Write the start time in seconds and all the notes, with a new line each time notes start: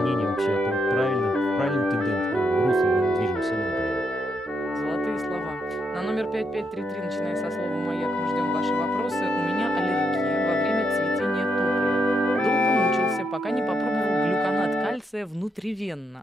Already playing: F#2 D4 D5
0.02 A4 D5
0.20 C5 F#5
0.37 G2 G4 B4 D5
0.54 B4 G5
0.71 G4 C5 D5
0.87 B4 G5
1.03 G4 D5
1.19 B4 G5
1.34 G2 D4 G4 B4 D5
1.51 B4 G5
1.68 G4 D5
1.83 B4 G5
2.00 G4 A4 D5
2.16 B4 G5
2.33 E2 E4 F#4 B4 E5
2.50 G4 G5
2.67 E4 C5 E5
2.84 G4 G5
3.00 E4 B4 E5
3.17 G4 G5
3.35 C2 E4 A4 C5 E5
3.53 A4 C5
3.72 C5 E5
3.90 A4 C5
4.10 C5 E5
4.27 A4 C5
4.46 D2 D4 F#4 F#5
4.66 A4 A5
4.85 F#4 F#5
5.03 A4 A5
5.21 F#4 F#5
5.41 A4 A5
5.60 D2 F#4 F#5
5.79 A4 A5
5.99 F#4 F#5
6.17 A4 A5
6.36 F#4 F#5
6.56 A4 A5
6.74 G2 G3 D4 D5
6.79 B4
7.18 A3
7.61 B3
8.00 B5
9.09 G2 C4 D4 A4 A5
9.80 F#5
10.15 A4 E5
10.85 D5
11.19 G2 B3 G4 B4
12.36 C3 A3 E4 A4 G5
12.75 F#4
13.11 E4
13.47 D3 A3 D4 A4 F#5
14.57 A3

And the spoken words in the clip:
мнение вообще о том, правильно, в правильном тенден... э, в русле мы движемся или неправильно. Золотые слова. На номер 5533, начиная со слова «Маяк», мы ждем ваши вопросы. У меня аллергия во время цветения тополя. Долго мучился, пока не попробовал глюконат кальция внутривенно.